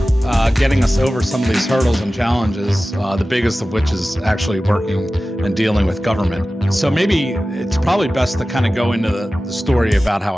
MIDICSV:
0, 0, Header, 1, 7, 480
1, 0, Start_track
1, 0, Key_signature, 1, "minor"
1, 0, Tempo, 491803
1, 79, Time_signature, 4, 2, 24, 8
1, 9839, End_track
2, 0, Start_track
2, 0, Title_t, "Ambient pad"
2, 0, Program_c, 0, 92
2, 0, Note_on_c, 0, 59, 84
2, 0, Note_on_c, 0, 67, 76
2, 0, Note_on_c, 0, 76, 80
2, 0, Note_on_c, 0, 81, 81
2, 1988, Note_off_c, 0, 59, 0
2, 1999, Note_off_c, 0, 76, 0
2, 2000, Note_off_c, 0, 67, 0
2, 2000, Note_off_c, 0, 81, 0
2, 2000, Note_on_c, 0, 59, 70
2, 2238, Note_on_c, 0, 67, 71
2, 2321, Note_on_c, 0, 76, 63
2, 2354, Note_on_c, 0, 83, 72
2, 5793, Note_on_c, 0, 81, 70
2, 5941, Note_off_c, 0, 83, 0
2, 9839, Note_off_c, 0, 59, 0
2, 9839, Note_off_c, 0, 67, 0
2, 9839, Note_off_c, 0, 76, 0
2, 9839, Note_off_c, 0, 81, 0
2, 9839, End_track
3, 0, Start_track
3, 0, Title_t, "Synth pluck"
3, 0, Program_c, 1, 84
3, 4640, Note_on_c, 1, 69, 92
3, 5316, Note_off_c, 1, 69, 0
3, 9839, End_track
4, 0, Start_track
4, 0, Title_t, "Analog synth pad"
4, 0, Program_c, 2, 89
4, 0, Note_on_c, 2, 55, 83
4, 0, Note_on_c, 2, 62, 75
4, 0, Note_on_c, 2, 67, 90
4, 1960, Note_off_c, 2, 55, 0
4, 1961, Note_off_c, 2, 62, 0
4, 1987, Note_off_c, 2, 67, 0
4, 1999, Note_on_c, 2, 55, 80
4, 1999, Note_on_c, 2, 71, 85
4, 2000, Note_on_c, 2, 64, 69
4, 9640, Note_off_c, 2, 55, 0
4, 9640, Note_off_c, 2, 64, 0
4, 9640, Note_off_c, 2, 71, 0
4, 9679, Note_on_c, 2, 55, 85
4, 9679, Note_on_c, 2, 64, 74
4, 9679, Note_on_c, 2, 71, 87
4, 9839, Note_off_c, 2, 55, 0
4, 9839, Note_off_c, 2, 64, 0
4, 9839, Note_off_c, 2, 71, 0
4, 9839, End_track
5, 0, Start_track
5, 0, Title_t, "Acid bass"
5, 0, Program_c, 3, 38
5, 211, Note_on_c, 3, 40, 78
5, 247, Note_off_c, 3, 40, 0
5, 320, Note_on_c, 3, 40, 109
5, 363, Note_off_c, 3, 40, 0
5, 451, Note_on_c, 3, 40, 79
5, 510, Note_off_c, 3, 40, 0
5, 690, Note_on_c, 3, 43, 103
5, 800, Note_on_c, 3, 38, 109
5, 814, Note_off_c, 3, 43, 0
5, 843, Note_off_c, 3, 38, 0
5, 930, Note_on_c, 3, 43, 79
5, 1020, Note_off_c, 3, 43, 0
5, 1170, Note_on_c, 3, 40, 104
5, 1206, Note_off_c, 3, 40, 0
5, 1411, Note_on_c, 3, 40, 81
5, 1470, Note_off_c, 3, 40, 0
5, 1759, Note_on_c, 3, 38, 106
5, 1890, Note_on_c, 3, 43, 78
5, 1905, Note_off_c, 3, 38, 0
5, 1950, Note_off_c, 3, 43, 0
5, 2130, Note_on_c, 3, 40, 74
5, 2166, Note_off_c, 3, 40, 0
5, 2239, Note_on_c, 3, 40, 103
5, 2282, Note_off_c, 3, 40, 0
5, 2370, Note_on_c, 3, 40, 80
5, 2430, Note_off_c, 3, 40, 0
5, 2610, Note_on_c, 3, 43, 94
5, 2719, Note_on_c, 3, 38, 100
5, 2734, Note_off_c, 3, 43, 0
5, 2762, Note_off_c, 3, 38, 0
5, 2850, Note_on_c, 3, 43, 72
5, 2940, Note_off_c, 3, 43, 0
5, 3090, Note_on_c, 3, 40, 96
5, 3126, Note_off_c, 3, 40, 0
5, 3330, Note_on_c, 3, 40, 78
5, 3390, Note_off_c, 3, 40, 0
5, 3679, Note_on_c, 3, 38, 99
5, 3811, Note_on_c, 3, 43, 74
5, 3825, Note_off_c, 3, 38, 0
5, 3870, Note_off_c, 3, 43, 0
5, 4050, Note_on_c, 3, 40, 79
5, 4086, Note_off_c, 3, 40, 0
5, 4159, Note_on_c, 3, 40, 103
5, 4202, Note_off_c, 3, 40, 0
5, 4290, Note_on_c, 3, 40, 80
5, 4350, Note_off_c, 3, 40, 0
5, 4530, Note_on_c, 3, 43, 96
5, 4640, Note_on_c, 3, 38, 98
5, 4654, Note_off_c, 3, 43, 0
5, 4683, Note_off_c, 3, 38, 0
5, 4770, Note_on_c, 3, 43, 74
5, 4860, Note_off_c, 3, 43, 0
5, 5010, Note_on_c, 3, 40, 102
5, 5046, Note_off_c, 3, 40, 0
5, 5250, Note_on_c, 3, 40, 77
5, 5310, Note_off_c, 3, 40, 0
5, 5599, Note_on_c, 3, 38, 101
5, 5730, Note_on_c, 3, 43, 76
5, 5745, Note_off_c, 3, 38, 0
5, 5790, Note_off_c, 3, 43, 0
5, 5970, Note_on_c, 3, 40, 78
5, 6006, Note_off_c, 3, 40, 0
5, 6079, Note_on_c, 3, 40, 105
5, 6122, Note_off_c, 3, 40, 0
5, 6210, Note_on_c, 3, 40, 75
5, 6270, Note_off_c, 3, 40, 0
5, 6450, Note_on_c, 3, 43, 99
5, 6559, Note_on_c, 3, 38, 103
5, 6573, Note_off_c, 3, 43, 0
5, 6602, Note_off_c, 3, 38, 0
5, 6690, Note_on_c, 3, 43, 74
5, 6780, Note_off_c, 3, 43, 0
5, 6930, Note_on_c, 3, 40, 102
5, 6966, Note_off_c, 3, 40, 0
5, 7170, Note_on_c, 3, 40, 78
5, 7230, Note_off_c, 3, 40, 0
5, 7519, Note_on_c, 3, 38, 100
5, 7650, Note_on_c, 3, 43, 75
5, 7665, Note_off_c, 3, 38, 0
5, 7710, Note_off_c, 3, 43, 0
5, 7890, Note_on_c, 3, 40, 78
5, 7926, Note_off_c, 3, 40, 0
5, 7999, Note_on_c, 3, 40, 100
5, 8042, Note_off_c, 3, 40, 0
5, 8130, Note_on_c, 3, 40, 75
5, 8190, Note_off_c, 3, 40, 0
5, 8370, Note_on_c, 3, 43, 101
5, 8480, Note_on_c, 3, 38, 103
5, 8494, Note_off_c, 3, 43, 0
5, 8523, Note_off_c, 3, 38, 0
5, 8610, Note_on_c, 3, 43, 76
5, 8700, Note_off_c, 3, 43, 0
5, 8850, Note_on_c, 3, 40, 100
5, 8886, Note_off_c, 3, 40, 0
5, 9090, Note_on_c, 3, 40, 75
5, 9150, Note_off_c, 3, 40, 0
5, 9440, Note_on_c, 3, 38, 101
5, 9570, Note_on_c, 3, 43, 75
5, 9585, Note_off_c, 3, 38, 0
5, 9630, Note_off_c, 3, 43, 0
5, 9839, End_track
6, 0, Start_track
6, 0, Title_t, "Sub bass"
6, 0, Program_c, 4, 38
6, 319, Note_on_c, 4, 28, 95
6, 487, Note_off_c, 4, 28, 0
6, 799, Note_on_c, 4, 28, 99
6, 967, Note_off_c, 4, 28, 0
6, 9839, End_track
7, 0, Start_track
7, 0, Title_t, "Drums"
7, 79, Note_on_c, 9, 36, 116
7, 79, Note_on_c, 9, 42, 72
7, 79, Note_on_c, 9, 51, 58
7, 177, Note_off_c, 9, 36, 0
7, 177, Note_off_c, 9, 42, 0
7, 177, Note_off_c, 9, 51, 0
7, 210, Note_on_c, 9, 42, 42
7, 308, Note_off_c, 9, 42, 0
7, 319, Note_on_c, 9, 38, 61
7, 319, Note_on_c, 9, 46, 106
7, 319, Note_on_c, 9, 51, 82
7, 417, Note_off_c, 9, 38, 0
7, 417, Note_off_c, 9, 46, 0
7, 417, Note_off_c, 9, 51, 0
7, 450, Note_on_c, 9, 36, 61
7, 450, Note_on_c, 9, 37, 68
7, 450, Note_on_c, 9, 42, 43
7, 548, Note_off_c, 9, 36, 0
7, 548, Note_off_c, 9, 37, 0
7, 548, Note_off_c, 9, 42, 0
7, 559, Note_on_c, 9, 42, 73
7, 559, Note_on_c, 9, 51, 60
7, 560, Note_on_c, 9, 36, 112
7, 560, Note_on_c, 9, 39, 123
7, 657, Note_off_c, 9, 36, 0
7, 657, Note_off_c, 9, 39, 0
7, 657, Note_off_c, 9, 42, 0
7, 657, Note_off_c, 9, 51, 0
7, 690, Note_on_c, 9, 37, 59
7, 690, Note_on_c, 9, 42, 44
7, 788, Note_off_c, 9, 37, 0
7, 788, Note_off_c, 9, 42, 0
7, 799, Note_on_c, 9, 46, 107
7, 799, Note_on_c, 9, 51, 84
7, 897, Note_off_c, 9, 46, 0
7, 897, Note_off_c, 9, 51, 0
7, 930, Note_on_c, 9, 42, 42
7, 1028, Note_off_c, 9, 42, 0
7, 1039, Note_on_c, 9, 42, 70
7, 1039, Note_on_c, 9, 51, 60
7, 1137, Note_off_c, 9, 42, 0
7, 1137, Note_off_c, 9, 51, 0
7, 1170, Note_on_c, 9, 42, 44
7, 1268, Note_off_c, 9, 42, 0
7, 1280, Note_on_c, 9, 37, 37
7, 1280, Note_on_c, 9, 46, 99
7, 1280, Note_on_c, 9, 51, 78
7, 1377, Note_off_c, 9, 37, 0
7, 1377, Note_off_c, 9, 46, 0
7, 1377, Note_off_c, 9, 51, 0
7, 1410, Note_on_c, 9, 42, 41
7, 1411, Note_on_c, 9, 39, 37
7, 1508, Note_off_c, 9, 39, 0
7, 1508, Note_off_c, 9, 42, 0
7, 1520, Note_on_c, 9, 38, 64
7, 1520, Note_on_c, 9, 39, 124
7, 1520, Note_on_c, 9, 42, 70
7, 1520, Note_on_c, 9, 51, 62
7, 1617, Note_off_c, 9, 38, 0
7, 1617, Note_off_c, 9, 42, 0
7, 1617, Note_off_c, 9, 51, 0
7, 1618, Note_off_c, 9, 39, 0
7, 1650, Note_on_c, 9, 38, 61
7, 1650, Note_on_c, 9, 42, 40
7, 1748, Note_off_c, 9, 38, 0
7, 1748, Note_off_c, 9, 42, 0
7, 1760, Note_on_c, 9, 46, 104
7, 1760, Note_on_c, 9, 51, 82
7, 1857, Note_off_c, 9, 46, 0
7, 1857, Note_off_c, 9, 51, 0
7, 1891, Note_on_c, 9, 38, 82
7, 1891, Note_on_c, 9, 42, 44
7, 1988, Note_off_c, 9, 38, 0
7, 1988, Note_off_c, 9, 42, 0
7, 9679, Note_on_c, 9, 42, 55
7, 9679, Note_on_c, 9, 49, 107
7, 9679, Note_on_c, 9, 51, 58
7, 9680, Note_on_c, 9, 36, 121
7, 9777, Note_off_c, 9, 36, 0
7, 9777, Note_off_c, 9, 42, 0
7, 9777, Note_off_c, 9, 49, 0
7, 9777, Note_off_c, 9, 51, 0
7, 9839, End_track
0, 0, End_of_file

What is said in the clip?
uh, getting us over some of these hurdles and challenges, uh, the biggest of which is actually working and dealing with government. So maybe it's probably best to kind of go into the, the story about how